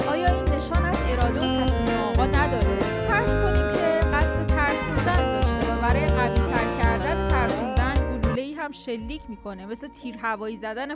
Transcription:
0.00 C4 D4 D#4 G4 C5 D5 G5, snare
0.27 A#1 C4 D4 D#4 G4 A4 C5, kick, closed hi-hat
0.37 C2
0.46 A#3 D4 D#4 G4 C5, kick, closed hi-hat
0.74 D2 F3 G3 D4 D#4 G4 C5 D5, kick, closed hi-hat
0.92 C2 A3 D4 D#4 F4 G4 C5 D5 G5, snare, closed hi-hat
1.21 F1 C4 F4 A4 C5, kick, closed hi-hat
1.33 snare
1.40 C4, closed hi-hat
1.67 A#3 C4 F4 A4 C5, kick, closed hi-hat
1.78 G1
1.86 A#3 C4 F4 A4 C5 F5, snare, closed hi-hat
2.15 F1 G3 C4 F4 A4 D5, kick, closed hi-hat
2.24 A1
2.33 F3 C4 F4 A4 C5, kick, closed hi-hat
2.61 A#1 G3 A3 C4 F4 A4 C5, kick, closed hi-hat
2.80 A1 A3 C4 F4 A4 C5 F5, snare, closed hi-hat
3.09 G1 G#3 C4 F4 A4 C5, closed hi-hat
3.20 snare
3.27 G#1 G#2 C4 D#4 G#4 C5, closed hi-hat
3.55 C4 D#4 G#4 C5, kick, closed hi-hat
3.65 G1
3.73 C4 D#4 G#4 C5 D#5, snare, closed hi-hat
4.02 G#1 C4 D#4 G#4 C5, kick, closed hi-hat
4.11 A#1
4.20 C4 D#4 G#4 C5, kick, closed hi-hat
4.34 G#2
4.48 G#1 G#3 C4 D#4 G#4 C5, kick, closed hi-hat
4.58 A#1
4.67 G#3 C4 D#4 G#4 C5 D#5, muted upright bass stroke, snare
4.81 G#1
4.95 G#2 C4 D#4 G#4 C5, snare
5.06 snare
5.14 A#1 A#2 A#3 D4 F4 A#4, kick, closed hi-hat
5.18 C4
5.41 A#3 D4 F4 G4, kick, closed hi-hat
5.46 A#3
5.52 A1
5.60 C2 A#3 D4 F4 A#4 D5, snare, closed hi-hat
5.89 D2 G3 A#3 D4 F4 A#4, kick, closed hi-hat
6.08 A#3 D4 F4 A#4, kick, closed hi-hat
6.35 C2 F3 A#3 D4 F4 A#4, kick, closed hi-hat
6.47 F3
6.54 A#1 G3 A#3 D4 D#4 F4 A#4 D5, snare, closed hi-hat
6.70 snare
6.83 C2 C3 G3 D4 D#4 G4 A#4, kick, closed hi-hat
6.89 C5
6.94 snare
6.99 F#3, closed hi-hat
7.05 G3
7.30 D4 D#4 G4 C5, kick, closed hi-hat
7.39 C2
7.48 C4 D4 D#4 G4 C5 D5, snare, closed hi-hat
7.77 A#1 D4 D#4 G4 C5, kick, closed hi-hat
7.87 C2
7.95 D4 D#4 G4 A#4 C5, kick, closed hi-hat
8.23 D2 G3 C4 D4 D#4 G4 A4 C5 D5, kick, closed hi-hat

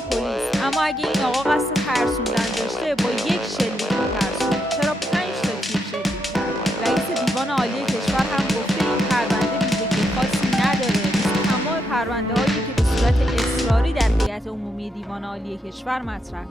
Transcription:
0.11 B1, closed hi-hat
0.53 snare, closed hi-hat
0.73 G5, closed hi-hat
1.03 D2, cross-stick
1.14 D2, snare, closed hi-hat
1.34 closed hi-hat
1.45 D4 F#4 A4 B4
1.76 snare, closed hi-hat
1.95 D4 F#4 A4 B4, cross-stick, closed hi-hat
2.26 B1, closed hi-hat
2.37 snare, closed hi-hat
2.41 closed hi-hat
2.44 closed hi-hat
2.47 closed hi-hat
2.54 closed hi-hat
2.57 closed hi-hat
2.98 A1, snare, closed hi-hat
3.18 closed hi-hat
3.29 snare
3.48 G1
3.60 snare, closed hi-hat
3.79 G1, closed hi-hat
3.90 C4 E4 G4 B4, snare
4.21 snare, closed hi-hat
4.40 C4 E4 G4 B4, closed hi-hat
4.52 E5, snare
4.71 E5, closed hi-hat
4.82 snare, closed hi-hat
5.02 C2, closed hi-hat
5.13 snare
5.44 snare, closed hi-hat
5.63 closed hi-hat
5.66 closed hi-hat
5.69 closed hi-hat
5.71 snare, closed hi-hat
5.94 D5
6.05 snare, closed hi-hat
6.24 closed hi-hat
6.35 C4 E4 G4 B4, snare
6.55 A1
6.66 snare, closed hi-hat
6.85 C4 E4 G4 B4, closed hi-hat
6.96 C2 E5, snare
7.16 E5, closed hi-hat
7.27 snare, closed hi-hat
7.37 closed hi-hat
7.57 A1, snare
7.88 G1, snare, closed hi-hat
8.08 snare, closed hi-hat
8.19 snare
8.38 D2, snare
8.50 snare, closed hi-hat
8.69 D2, snare, closed hi-hat
8.80 D4 F#4 A4 B4, snare
8.99 snare
9.11 snare, closed hi-hat
9.30 D4 F#4 A4 B4, snare, closed hi-hat
9.41 E5, snare
9.61 E5, snare, closed hi-hat
9.68 snare, closed hi-hat
9.72 closed hi-hat
9.78 closed hi-hat
9.91 B1, snare, closed hi-hat
9.93 snare, closed hi-hat
9.97 snare, closed hi-hat
9.99 snare, closed hi-hat
10.01 snare, closed hi-hat
10.08 snare
10.13 snare
10.17 snare
10.22 snare
10.33 snare, closed hi-hat
10.43 snare
10.53 G5, snare, closed hi-hat
10.58 snare
10.64 snare
10.73 snare
10.83 closed hi-hat
10.89 snare
10.94 snare, closed hi-hat
11.04 snare
11.14 B1, snare, closed hi-hat
11.16 snare, closed hi-hat
11.19 closed hi-hat
11.22 D4 F#4 A4 B4, snare, closed hi-hat
11.35 snare
11.44 snare, closed hi-hat
11.50 snare
11.55 swell
12.36 snare
12.47 snare
12.78 A1 C4 E4 G4 B4, kick, closed hi-hat, crash, impact
12.97 closed hi-hat
13.09 kick
13.28 cross-stick
13.39 clap, closed hi-hat
13.59 closed hi-hat
13.70 C4 E4 G4 B4, kick
14.00 A1, closed hi-hat
14.20 C4 E4 G4 B4, closed hi-hat

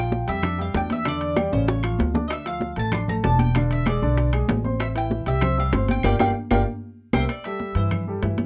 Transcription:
Already playing: A#1 F3 F4 F5 G5
0.12 high bongo, high conga, low timbale
0.27 F2 G3 G4 E5 G5, high bongo, high timbale
0.43 D4 D5 D6, high bongo, high conga, low conga, high timbale, claves
0.58 G3 G4 F5 G5, high bongo, high conga
0.74 E2 D4 D5 G5 D6, high bongo, low bongo, high conga, high timbale, low timbale
0.90 E5, high bongo, high conga, high timbale
1.05 D3 D4 D5, high bongo, high timbale, claves
1.21 high conga, high timbale
1.36 G3 G4 G5, high bongo, high conga, high timbale, low timbale, claves
1.52 A1 C#3 C#4 C5 C#5, high bongo, high conga
1.68 C#5, high bongo, high conga, high timbale
1.83 F3 F4 F5, high conga, high timbale, claves
1.99 D2, high conga, high timbale, low timbale
2.14 D4 D5 D6, low bongo, high conga
2.28 D#5, high bongo, high timbale, claves
2.33 E5
2.45 F3 F4 F5, high conga, high timbale
2.60 high bongo, high conga, low timbale
2.76 A1 A3 A4 A5, high bongo, high timbale
2.92 D4 D5 C6 D6, high bongo, high conga, low conga, high timbale, claves
3.08 A3 A4 A5 A#5, high bongo, high conga, low conga
3.23 E1 D4 D5 A5 D6, high bongo, low bongo, high conga, high timbale, low timbale
3.39 G5, high bongo, high conga, high timbale
3.55 D3 D4 D5 F5, high bongo, high conga, high timbale, claves
3.70 E5, high conga, high timbale
3.86 G#3 G#4 D5 G#5, high bongo, high conga, high timbale, low timbale, claves
4.02 B1 D3 D4 D5, high bongo, high conga
4.18 high bongo, high conga, high timbale
4.33 G#3 G#4 G#5, high bongo, high conga, high timbale, claves
4.48 A1, high bongo, low bongo, high conga, high timbale, low timbale
4.64 C4 C5 C6, high conga
4.80 E5, high bongo, high conga, high timbale, claves
4.95 E3 E4 E5 G5, high conga, high timbale
5.10 high bongo, high conga, low timbale
5.26 C2 G3 G4 E5 G5, high bongo, high timbale
5.41 C4 C5 C6, high bongo, high conga, low conga, high timbale, claves
5.57 G3 G4 F5 G5, high bongo, high conga
5.73 G1 C4 C5 C6, high bongo, low bongo, high conga, high timbale, low timbale
5.88 G5, high bongo, high conga, high timbale
6.03 G1 F4 G4 A#4 D5 F5 G5, high bongo, high conga, high timbale, claves
6.19 G1 F4 G4 A#4 D5 F5 G5, high bongo, high conga, high timbale, claves
6.51 G1 F4 G4 A#4 D5 F5 G5, high bongo, high conga, high timbale, claves
7.13 C2 G4 A#4 C5 E5 G5, high bongo, high conga, high timbale, claves
7.29 D5, high conga, high timbale, claves
7.44 G3 G4 A4 E5, high conga, high timbale
7.59 high conga, low timbale
7.75 G2 E3 E4 C5 E5, high timbale
7.91 high conga, low conga, high timbale, claves
8.07 G3 G4 A4, high conga
8.23 G2 E3 E4 E5, high conga, high timbale, low timbale
8.38 high conga, high timbale

